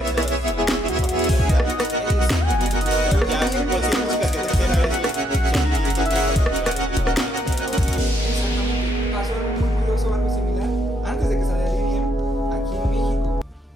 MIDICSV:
0, 0, Header, 1, 7, 480
1, 0, Start_track
1, 0, Key_signature, 5, "minor"
1, 0, Tempo, 405405
1, 1768, Time_signature, 4, 2, 24, 8
1, 15885, End_track
2, 0, Start_track
2, 0, Title_t, "Digital synth lead"
2, 0, Program_c, 0, 84
2, 0, Note_on_c, 0, 76, 104
2, 1024, Note_off_c, 0, 76, 0
2, 1047, Note_on_c, 0, 76, 104
2, 1499, Note_off_c, 0, 76, 0
2, 1528, Note_on_c, 0, 80, 95
2, 1739, Note_off_c, 0, 80, 0
2, 1767, Note_on_c, 0, 78, 106
2, 3419, Note_off_c, 0, 78, 0
2, 3447, Note_on_c, 0, 78, 109
2, 3659, Note_off_c, 0, 78, 0
2, 3686, Note_on_c, 0, 78, 106
2, 5338, Note_off_c, 0, 78, 0
2, 5367, Note_on_c, 0, 78, 103
2, 5579, Note_off_c, 0, 78, 0
2, 5607, Note_on_c, 0, 78, 108
2, 7259, Note_off_c, 0, 78, 0
2, 7287, Note_on_c, 0, 78, 106
2, 7499, Note_off_c, 0, 78, 0
2, 7528, Note_on_c, 0, 78, 107
2, 9179, Note_off_c, 0, 78, 0
2, 9208, Note_on_c, 0, 78, 108
2, 9419, Note_off_c, 0, 78, 0
2, 15885, End_track
3, 0, Start_track
3, 0, Title_t, "Soft synth lead"
3, 0, Program_c, 1, 80
3, 0, Note_on_c, 1, 71, 104
3, 171, Note_off_c, 1, 71, 0
3, 688, Note_on_c, 1, 68, 93
3, 1011, Note_off_c, 1, 68, 0
3, 1049, Note_on_c, 1, 66, 101
3, 1673, Note_off_c, 1, 66, 0
3, 1766, Note_on_c, 1, 75, 100
3, 1982, Note_off_c, 1, 75, 0
3, 2004, Note_on_c, 1, 75, 95
3, 2329, Note_off_c, 1, 75, 0
3, 2365, Note_on_c, 1, 75, 103
3, 2847, Note_on_c, 1, 80, 100
3, 2865, Note_off_c, 1, 75, 0
3, 3278, Note_off_c, 1, 80, 0
3, 3330, Note_on_c, 1, 75, 99
3, 3692, Note_on_c, 1, 73, 96
3, 3710, Note_off_c, 1, 75, 0
3, 4013, Note_off_c, 1, 73, 0
3, 4531, Note_on_c, 1, 75, 94
3, 4852, Note_off_c, 1, 75, 0
3, 4893, Note_on_c, 1, 75, 106
3, 5611, Note_on_c, 1, 76, 104
3, 5629, Note_off_c, 1, 75, 0
3, 5825, Note_off_c, 1, 76, 0
3, 5854, Note_on_c, 1, 78, 95
3, 6174, Note_off_c, 1, 78, 0
3, 6212, Note_on_c, 1, 78, 103
3, 6640, Note_off_c, 1, 78, 0
3, 6690, Note_on_c, 1, 82, 101
3, 7120, Note_off_c, 1, 82, 0
3, 7171, Note_on_c, 1, 76, 97
3, 7492, Note_off_c, 1, 76, 0
3, 7532, Note_on_c, 1, 75, 104
3, 7853, Note_off_c, 1, 75, 0
3, 8373, Note_on_c, 1, 70, 93
3, 8693, Note_off_c, 1, 70, 0
3, 8730, Note_on_c, 1, 70, 107
3, 9353, Note_off_c, 1, 70, 0
3, 15885, End_track
4, 0, Start_track
4, 0, Title_t, "Supersaw synth"
4, 0, Program_c, 2, 81
4, 0, Note_on_c, 2, 59, 100
4, 0, Note_on_c, 2, 64, 92
4, 0, Note_on_c, 2, 68, 92
4, 0, Note_on_c, 2, 73, 89
4, 0, Note_on_c, 2, 76, 109
4, 1025, Note_off_c, 2, 59, 0
4, 1025, Note_off_c, 2, 64, 0
4, 1025, Note_off_c, 2, 68, 0
4, 1025, Note_off_c, 2, 73, 0
4, 1025, Note_off_c, 2, 76, 0
4, 1047, Note_on_c, 2, 68, 87
4, 1048, Note_on_c, 2, 59, 94
4, 1048, Note_on_c, 2, 73, 85
4, 1049, Note_on_c, 2, 64, 83
4, 1049, Note_on_c, 2, 76, 101
4, 1499, Note_off_c, 2, 59, 0
4, 1499, Note_off_c, 2, 68, 0
4, 1499, Note_off_c, 2, 73, 0
4, 1500, Note_off_c, 2, 64, 0
4, 1500, Note_off_c, 2, 76, 0
4, 1528, Note_on_c, 2, 59, 85
4, 1528, Note_on_c, 2, 68, 81
4, 1528, Note_on_c, 2, 80, 95
4, 1529, Note_on_c, 2, 64, 81
4, 1529, Note_on_c, 2, 73, 79
4, 1739, Note_off_c, 2, 59, 0
4, 1739, Note_off_c, 2, 68, 0
4, 1740, Note_off_c, 2, 64, 0
4, 1740, Note_off_c, 2, 73, 0
4, 1740, Note_off_c, 2, 80, 0
4, 1766, Note_on_c, 2, 78, 108
4, 1767, Note_on_c, 2, 70, 93
4, 1767, Note_on_c, 2, 75, 90
4, 1768, Note_on_c, 2, 59, 101
4, 1768, Note_on_c, 2, 66, 90
4, 3418, Note_off_c, 2, 78, 0
4, 3419, Note_off_c, 2, 59, 0
4, 3419, Note_off_c, 2, 66, 0
4, 3419, Note_off_c, 2, 70, 0
4, 3419, Note_off_c, 2, 75, 0
4, 3449, Note_on_c, 2, 59, 98
4, 3449, Note_on_c, 2, 70, 90
4, 3449, Note_on_c, 2, 75, 89
4, 3449, Note_on_c, 2, 78, 105
4, 3450, Note_on_c, 2, 66, 92
4, 3660, Note_off_c, 2, 59, 0
4, 3660, Note_off_c, 2, 66, 0
4, 3660, Note_off_c, 2, 70, 0
4, 3660, Note_off_c, 2, 75, 0
4, 3660, Note_off_c, 2, 78, 0
4, 3688, Note_on_c, 2, 59, 97
4, 5339, Note_off_c, 2, 59, 0
4, 5367, Note_on_c, 2, 66, 88
4, 5367, Note_on_c, 2, 70, 90
4, 5367, Note_on_c, 2, 75, 92
4, 5368, Note_on_c, 2, 59, 103
4, 5579, Note_off_c, 2, 59, 0
4, 5579, Note_off_c, 2, 66, 0
4, 5579, Note_off_c, 2, 70, 0
4, 5579, Note_off_c, 2, 75, 0
4, 5606, Note_on_c, 2, 68, 90
4, 5606, Note_on_c, 2, 70, 87
4, 5606, Note_on_c, 2, 76, 92
4, 5606, Note_on_c, 2, 78, 109
4, 5607, Note_on_c, 2, 61, 100
4, 7258, Note_off_c, 2, 68, 0
4, 7258, Note_off_c, 2, 70, 0
4, 7258, Note_off_c, 2, 76, 0
4, 7258, Note_off_c, 2, 78, 0
4, 7259, Note_off_c, 2, 61, 0
4, 7286, Note_on_c, 2, 70, 89
4, 7286, Note_on_c, 2, 76, 89
4, 7287, Note_on_c, 2, 61, 98
4, 7287, Note_on_c, 2, 68, 92
4, 7287, Note_on_c, 2, 78, 114
4, 7498, Note_off_c, 2, 76, 0
4, 7499, Note_off_c, 2, 61, 0
4, 7499, Note_off_c, 2, 68, 0
4, 7499, Note_off_c, 2, 70, 0
4, 7499, Note_off_c, 2, 78, 0
4, 7525, Note_on_c, 2, 61, 100
4, 7525, Note_on_c, 2, 70, 89
4, 7525, Note_on_c, 2, 75, 89
4, 7526, Note_on_c, 2, 66, 91
4, 7526, Note_on_c, 2, 78, 110
4, 9178, Note_off_c, 2, 61, 0
4, 9178, Note_off_c, 2, 66, 0
4, 9178, Note_off_c, 2, 70, 0
4, 9178, Note_off_c, 2, 75, 0
4, 9178, Note_off_c, 2, 78, 0
4, 9209, Note_on_c, 2, 66, 90
4, 9210, Note_on_c, 2, 61, 97
4, 9210, Note_on_c, 2, 70, 87
4, 9210, Note_on_c, 2, 75, 89
4, 9210, Note_on_c, 2, 78, 110
4, 9420, Note_off_c, 2, 61, 0
4, 9420, Note_off_c, 2, 66, 0
4, 9420, Note_off_c, 2, 70, 0
4, 9420, Note_off_c, 2, 75, 0
4, 9420, Note_off_c, 2, 78, 0
4, 9449, Note_on_c, 2, 59, 76
4, 9449, Note_on_c, 2, 68, 68
4, 9449, Note_on_c, 2, 75, 70
4, 9450, Note_on_c, 2, 70, 68
4, 13260, Note_off_c, 2, 59, 0
4, 13260, Note_off_c, 2, 68, 0
4, 13260, Note_off_c, 2, 70, 0
4, 13260, Note_off_c, 2, 75, 0
4, 13289, Note_on_c, 2, 61, 73
4, 13289, Note_on_c, 2, 68, 68
4, 13289, Note_on_c, 2, 71, 70
4, 13289, Note_on_c, 2, 76, 72
4, 13289, Note_on_c, 2, 80, 84
4, 15885, Note_off_c, 2, 61, 0
4, 15885, Note_off_c, 2, 68, 0
4, 15885, Note_off_c, 2, 71, 0
4, 15885, Note_off_c, 2, 76, 0
4, 15885, Note_off_c, 2, 80, 0
4, 15885, End_track
5, 0, Start_track
5, 0, Title_t, "808-style bass"
5, 0, Program_c, 3, 38
5, 0, Note_on_c, 3, 35, 81
5, 567, Note_on_c, 3, 28, 88
5, 585, Note_off_c, 3, 35, 0
5, 1048, Note_on_c, 3, 40, 97
5, 1065, Note_off_c, 3, 28, 0
5, 1633, Note_off_c, 3, 40, 0
5, 1649, Note_on_c, 3, 37, 101
5, 1759, Note_off_c, 3, 37, 0
5, 1769, Note_on_c, 3, 35, 100
5, 1989, Note_off_c, 3, 35, 0
5, 2486, Note_on_c, 3, 35, 89
5, 2708, Note_off_c, 3, 35, 0
5, 2725, Note_on_c, 3, 39, 87
5, 2966, Note_on_c, 3, 30, 82
5, 2984, Note_off_c, 3, 39, 0
5, 4408, Note_on_c, 3, 35, 88
5, 4425, Note_off_c, 3, 30, 0
5, 4629, Note_off_c, 3, 35, 0
5, 5368, Note_on_c, 3, 30, 93
5, 5589, Note_off_c, 3, 30, 0
5, 5608, Note_on_c, 3, 34, 104
5, 5829, Note_off_c, 3, 34, 0
5, 6327, Note_on_c, 3, 34, 87
5, 6548, Note_off_c, 3, 34, 0
5, 6567, Note_on_c, 3, 37, 86
5, 6808, Note_on_c, 3, 30, 82
5, 6826, Note_off_c, 3, 37, 0
5, 7528, Note_on_c, 3, 27, 81
5, 7546, Note_off_c, 3, 30, 0
5, 8233, Note_off_c, 3, 27, 0
5, 8248, Note_on_c, 3, 27, 92
5, 8469, Note_off_c, 3, 27, 0
5, 9209, Note_on_c, 3, 30, 107
5, 9319, Note_off_c, 3, 30, 0
5, 9330, Note_on_c, 3, 37, 84
5, 9439, Note_off_c, 3, 37, 0
5, 9449, Note_on_c, 3, 32, 84
5, 11344, Note_off_c, 3, 32, 0
5, 11368, Note_on_c, 3, 32, 89
5, 13264, Note_off_c, 3, 32, 0
5, 13287, Note_on_c, 3, 28, 87
5, 15184, Note_off_c, 3, 28, 0
5, 15208, Note_on_c, 3, 28, 85
5, 15885, Note_off_c, 3, 28, 0
5, 15885, End_track
6, 0, Start_track
6, 0, Title_t, "Downlifter"
6, 0, Program_c, 4, 103
6, 9448, Note_on_c, 4, 60, 68
6, 13288, Note_off_c, 4, 60, 0
6, 15885, End_track
7, 0, Start_track
7, 0, Title_t, "Drums"
7, 89, Note_on_c, 9, 42, 63
7, 207, Note_off_c, 9, 42, 0
7, 208, Note_on_c, 9, 37, 84
7, 208, Note_on_c, 9, 42, 49
7, 268, Note_off_c, 9, 42, 0
7, 268, Note_on_c, 9, 42, 63
7, 326, Note_off_c, 9, 37, 0
7, 328, Note_off_c, 9, 42, 0
7, 328, Note_on_c, 9, 42, 76
7, 447, Note_off_c, 9, 42, 0
7, 568, Note_on_c, 9, 42, 66
7, 686, Note_off_c, 9, 42, 0
7, 808, Note_on_c, 9, 38, 126
7, 808, Note_on_c, 9, 42, 78
7, 926, Note_off_c, 9, 38, 0
7, 926, Note_off_c, 9, 42, 0
7, 1047, Note_on_c, 9, 42, 66
7, 1165, Note_off_c, 9, 42, 0
7, 1169, Note_on_c, 9, 36, 63
7, 1169, Note_on_c, 9, 42, 49
7, 1229, Note_off_c, 9, 42, 0
7, 1229, Note_on_c, 9, 42, 64
7, 1287, Note_off_c, 9, 36, 0
7, 1289, Note_off_c, 9, 42, 0
7, 1289, Note_on_c, 9, 42, 78
7, 1407, Note_off_c, 9, 42, 0
7, 1410, Note_on_c, 9, 42, 47
7, 1468, Note_off_c, 9, 42, 0
7, 1468, Note_on_c, 9, 42, 62
7, 1529, Note_on_c, 9, 36, 114
7, 1529, Note_on_c, 9, 46, 89
7, 1586, Note_off_c, 9, 42, 0
7, 1647, Note_off_c, 9, 36, 0
7, 1647, Note_off_c, 9, 46, 0
7, 1768, Note_on_c, 9, 36, 124
7, 1769, Note_on_c, 9, 42, 75
7, 1887, Note_off_c, 9, 36, 0
7, 1887, Note_off_c, 9, 42, 0
7, 1889, Note_on_c, 9, 37, 86
7, 2007, Note_off_c, 9, 37, 0
7, 2009, Note_on_c, 9, 42, 66
7, 2128, Note_off_c, 9, 42, 0
7, 2128, Note_on_c, 9, 37, 85
7, 2128, Note_on_c, 9, 42, 51
7, 2188, Note_off_c, 9, 42, 0
7, 2188, Note_on_c, 9, 42, 64
7, 2247, Note_off_c, 9, 37, 0
7, 2248, Note_off_c, 9, 42, 0
7, 2248, Note_on_c, 9, 42, 80
7, 2366, Note_off_c, 9, 42, 0
7, 2488, Note_on_c, 9, 42, 65
7, 2606, Note_off_c, 9, 42, 0
7, 2727, Note_on_c, 9, 38, 119
7, 2727, Note_on_c, 9, 42, 75
7, 2845, Note_off_c, 9, 38, 0
7, 2845, Note_off_c, 9, 42, 0
7, 2966, Note_on_c, 9, 42, 63
7, 3084, Note_off_c, 9, 42, 0
7, 3087, Note_on_c, 9, 42, 46
7, 3148, Note_off_c, 9, 42, 0
7, 3148, Note_on_c, 9, 42, 61
7, 3207, Note_off_c, 9, 42, 0
7, 3207, Note_on_c, 9, 42, 79
7, 3325, Note_off_c, 9, 42, 0
7, 3327, Note_on_c, 9, 42, 46
7, 3386, Note_off_c, 9, 42, 0
7, 3386, Note_on_c, 9, 42, 61
7, 3446, Note_on_c, 9, 46, 92
7, 3504, Note_off_c, 9, 42, 0
7, 3564, Note_off_c, 9, 46, 0
7, 3687, Note_on_c, 9, 42, 83
7, 3688, Note_on_c, 9, 36, 114
7, 3805, Note_off_c, 9, 42, 0
7, 3806, Note_off_c, 9, 36, 0
7, 3807, Note_on_c, 9, 37, 83
7, 3925, Note_off_c, 9, 37, 0
7, 3926, Note_on_c, 9, 42, 67
7, 4044, Note_off_c, 9, 42, 0
7, 4047, Note_on_c, 9, 37, 85
7, 4047, Note_on_c, 9, 42, 52
7, 4107, Note_off_c, 9, 42, 0
7, 4107, Note_on_c, 9, 42, 66
7, 4166, Note_off_c, 9, 37, 0
7, 4169, Note_off_c, 9, 42, 0
7, 4169, Note_on_c, 9, 42, 82
7, 4287, Note_off_c, 9, 42, 0
7, 4408, Note_on_c, 9, 42, 66
7, 4526, Note_off_c, 9, 42, 0
7, 4648, Note_on_c, 9, 38, 115
7, 4648, Note_on_c, 9, 42, 79
7, 4767, Note_off_c, 9, 38, 0
7, 4767, Note_off_c, 9, 42, 0
7, 4887, Note_on_c, 9, 42, 69
7, 5006, Note_off_c, 9, 42, 0
7, 5008, Note_on_c, 9, 36, 58
7, 5008, Note_on_c, 9, 42, 49
7, 5068, Note_off_c, 9, 42, 0
7, 5068, Note_on_c, 9, 42, 64
7, 5127, Note_off_c, 9, 36, 0
7, 5127, Note_off_c, 9, 42, 0
7, 5127, Note_on_c, 9, 42, 82
7, 5246, Note_off_c, 9, 42, 0
7, 5249, Note_on_c, 9, 42, 49
7, 5309, Note_off_c, 9, 42, 0
7, 5309, Note_on_c, 9, 42, 65
7, 5368, Note_on_c, 9, 36, 104
7, 5369, Note_on_c, 9, 46, 98
7, 5427, Note_off_c, 9, 42, 0
7, 5486, Note_off_c, 9, 36, 0
7, 5487, Note_off_c, 9, 46, 0
7, 5608, Note_on_c, 9, 36, 114
7, 5609, Note_on_c, 9, 42, 82
7, 5726, Note_off_c, 9, 36, 0
7, 5728, Note_off_c, 9, 42, 0
7, 5730, Note_on_c, 9, 37, 81
7, 5848, Note_off_c, 9, 37, 0
7, 5848, Note_on_c, 9, 42, 67
7, 5967, Note_off_c, 9, 42, 0
7, 5969, Note_on_c, 9, 37, 88
7, 5969, Note_on_c, 9, 42, 55
7, 6029, Note_off_c, 9, 42, 0
7, 6029, Note_on_c, 9, 42, 70
7, 6088, Note_off_c, 9, 37, 0
7, 6088, Note_off_c, 9, 42, 0
7, 6088, Note_on_c, 9, 42, 85
7, 6207, Note_off_c, 9, 42, 0
7, 6329, Note_on_c, 9, 42, 70
7, 6448, Note_off_c, 9, 42, 0
7, 6568, Note_on_c, 9, 38, 113
7, 6568, Note_on_c, 9, 42, 82
7, 6686, Note_off_c, 9, 38, 0
7, 6686, Note_off_c, 9, 42, 0
7, 6808, Note_on_c, 9, 42, 70
7, 6926, Note_off_c, 9, 42, 0
7, 6929, Note_on_c, 9, 42, 50
7, 6989, Note_off_c, 9, 42, 0
7, 6989, Note_on_c, 9, 42, 68
7, 7048, Note_off_c, 9, 42, 0
7, 7048, Note_on_c, 9, 42, 86
7, 7166, Note_off_c, 9, 42, 0
7, 7170, Note_on_c, 9, 42, 50
7, 7230, Note_off_c, 9, 42, 0
7, 7230, Note_on_c, 9, 42, 68
7, 7289, Note_on_c, 9, 46, 100
7, 7348, Note_off_c, 9, 42, 0
7, 7407, Note_off_c, 9, 46, 0
7, 7528, Note_on_c, 9, 36, 115
7, 7530, Note_on_c, 9, 42, 86
7, 7647, Note_off_c, 9, 36, 0
7, 7648, Note_off_c, 9, 42, 0
7, 7650, Note_on_c, 9, 37, 78
7, 7768, Note_off_c, 9, 37, 0
7, 7768, Note_on_c, 9, 42, 72
7, 7886, Note_off_c, 9, 42, 0
7, 7889, Note_on_c, 9, 37, 81
7, 7889, Note_on_c, 9, 42, 53
7, 7949, Note_off_c, 9, 42, 0
7, 7949, Note_on_c, 9, 42, 69
7, 8007, Note_off_c, 9, 37, 0
7, 8009, Note_off_c, 9, 42, 0
7, 8009, Note_on_c, 9, 42, 87
7, 8127, Note_off_c, 9, 42, 0
7, 8248, Note_on_c, 9, 42, 71
7, 8367, Note_off_c, 9, 42, 0
7, 8368, Note_on_c, 9, 37, 64
7, 8487, Note_off_c, 9, 37, 0
7, 8489, Note_on_c, 9, 38, 116
7, 8489, Note_on_c, 9, 42, 84
7, 8607, Note_off_c, 9, 38, 0
7, 8607, Note_off_c, 9, 42, 0
7, 8730, Note_on_c, 9, 42, 73
7, 8848, Note_off_c, 9, 42, 0
7, 8850, Note_on_c, 9, 36, 60
7, 8850, Note_on_c, 9, 42, 52
7, 8908, Note_off_c, 9, 42, 0
7, 8908, Note_on_c, 9, 42, 69
7, 8968, Note_off_c, 9, 36, 0
7, 8968, Note_off_c, 9, 42, 0
7, 8968, Note_on_c, 9, 42, 89
7, 9087, Note_off_c, 9, 42, 0
7, 9088, Note_on_c, 9, 42, 51
7, 9149, Note_off_c, 9, 42, 0
7, 9149, Note_on_c, 9, 42, 69
7, 9209, Note_on_c, 9, 36, 107
7, 9210, Note_off_c, 9, 42, 0
7, 9210, Note_on_c, 9, 42, 55
7, 9270, Note_off_c, 9, 42, 0
7, 9270, Note_on_c, 9, 42, 64
7, 9327, Note_off_c, 9, 36, 0
7, 9330, Note_off_c, 9, 42, 0
7, 9330, Note_on_c, 9, 42, 77
7, 9388, Note_off_c, 9, 42, 0
7, 9388, Note_on_c, 9, 42, 88
7, 9448, Note_on_c, 9, 49, 78
7, 9506, Note_off_c, 9, 42, 0
7, 9566, Note_off_c, 9, 49, 0
7, 15885, End_track
0, 0, End_of_file